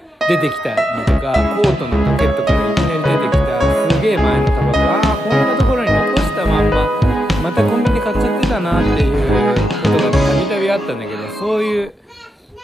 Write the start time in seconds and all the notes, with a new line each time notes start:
0.21 D#5
0.77 E5
1.07 C#2, kick
1.34 C#2 G#3 C#4 E4 G#4 E5
1.64 C#2, snare
1.92 C#2 G#3 C#4 E4 G#4
2.06 C#2
2.19 C#2 C#5
2.47 C#2 G#3 C#4 E4 G#4 D#5, kick
2.77 C#2, snare
3.04 C#3 G#3 C#4 E4 G#4 B4
3.32 C#2 C#5, kick
3.60 C#2 G#3 C#4 E4 G#4 C#5
3.90 C#2, snare
4.17 C#2 G#3 C#4 E4 G#4
4.33 C#2
4.47 kick
4.61 C#2
4.74 C#2 G#3 C#4 E4 B4 D#5
5.03 C#2, snare
5.30 C#3 G#3 C#4 E4 G#4 D#5
5.60 G#1, kick
5.87 G#1 G#3 B3 D#4 G#4 D#5
6.17 G#1, snare
6.45 G#1 G#3 B3 D#4 G#4
6.59 G#1
6.72 G#1 B4
7.02 G#1 G#3 B3 D#4 G#4, kick
7.30 G#1, snare
7.57 G#2 G#3 B3 D#4 G#4 C#5
7.85 G#1 B4, kick
8.15 G#1 G#3 B3 D#4 G#4
8.43 G#1, snare
8.71 G#1 G#3 B3 D#4 G#4
8.86 G#1
9.00 kick
9.14 G#1
9.28 G#1 G#3 B3 D#4 G#4
9.56 G#1, snare
9.71 snare
9.85 G#2 G#3 B3 D#4 G#4, snare
9.99 snare
10.13 C#2 G#3 C#4 E4 G#4 C#5, kick, crash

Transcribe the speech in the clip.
出てきたりとかコートのポケットからいきなり出てきたすげえ前のタバコ。ああこんなところに残したまんままたコンビニで買っちゃってたなっていうことがねたびたびあったんだけどそういう